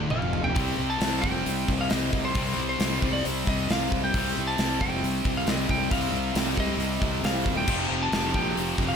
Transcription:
Already playing: D2
0.10 F1 F2 F5, mid tom
0.22 mid tom
0.33 floor tom
0.44 G5, floor tom
0.54 C2 C3 C4 G4 D#5, kick, open hi-hat
0.58 G3 C4
0.79 C2
0.90 A5
1.00 C2, snare, open hi-hat
1.21 F1 G3 C4 G5, kick
1.26 C3
1.46 C2, open hi-hat
1.68 C2, kick
1.81 F5
1.89 C2 D#5, snare, open hi-hat
2.13 C2, kick
2.25 C5
2.35 C2 C3 G3 C4, kick, open hi-hat
2.57 C2
2.69 C5
2.79 C2, snare, open hi-hat
3.02 C2 C3 G3 C4, kick
3.13 D5
3.25 C2 C5, open hi-hat
3.47 C2 D#5, kick
3.70 C2 F5, snare, open hi-hat
3.92 C2, kick
4.04 G5
4.13 C2 C3 G3 C4, kick, open hi-hat
4.37 C2
4.47 A5
4.58 C2, snare, open hi-hat
4.79 F1 C3 G3 C4 G5, kick
5.03 C2, open hi-hat
5.25 C2, kick
5.37 F5
5.47 C2 D#5, snare, open hi-hat
5.69 C2 G5, kick
5.90 C2 C3 G3 C4 F5, kick, open hi-hat
6.12 C2
6.35 C2, snare, open hi-hat
6.56 C2 C3 G3 C4, kick
6.60 D#5
6.77 C2, open hi-hat
7.02 C2, kick
7.23 C2 F5, snare, open hi-hat
7.46 D#1, kick
7.57 G5
7.67 F1 F2 C3 F3 C4, kick, crash
7.90 F1
8.03 A5
8.12 F1, snare, open hi-hat
8.32 A#1 F2 C3 F3 G5, kick
8.55 F1, open hi-hat
8.78 F1, kick
8.88 F5

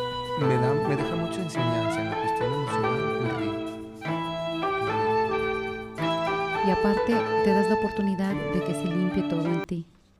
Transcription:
Already playing: B2 B4 B5
0.28 B4
0.34 B5
0.41 A2 A4 A5
0.85 G4
0.98 E4 E5
1.54 E3 E4 E5
1.85 G5
2.11 A4 A5
2.41 B4 B5
2.67 A2 A4 A5
2.82 G4 G5
3.24 E4 E5
4.02 E3 G5
4.08 E4 E5
4.49 E4
4.62 G4 G5
4.87 A2 A4 A5
5.29 G4
5.33 G5
5.98 E3 E4 E5
6.26 G4 G5
6.54 A4 A5
6.97 B4
7.11 A2 A4 A5
7.20 G5
7.25 A4 A5
8.30 D3 D4
8.34 D5
8.39 B4
8.44 D4
8.62 E5
8.88 D4 D5
9.12 G5
9.18 E5
9.45 G3 G4 G5

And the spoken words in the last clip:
me da, me deja mucha enseñanza en la cuestión emocional el río. El río. Y aparte, te das la oportunidad de que se limpie todo en ti.